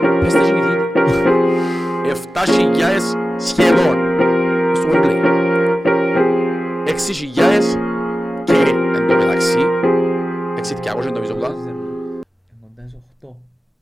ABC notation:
X:1
M:4/4
L:1/16
Q:"Swing 16ths" 1/4=98
K:Fm
V:1 name="Upright piano"
[F,DGB]2 [F,DGB]3 z [F,DGB]2 [F,CGA]6 z2 | [F,B,DA]6 z [F,B,DA] [F,CGB]3 [F,CGB]4- [F,CGB] | [F,DGB]2 [F,DGB]3 z [F,DGB]2 [F,CGA]6 z2 | [F,B,DA]6 z [F,B,DA] [F,CGB]3 [F,CGB]4- [F,CGB] |
[F,CGA]16 |]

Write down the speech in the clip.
Πες και μυθείτε. 7.000 σχεδόν, μες στο Wembley. 6.000 και εν τω μεταξύ, 6.200 νομίζω Στο πουλά. Ζερλάν, είναι κοντά στις 8.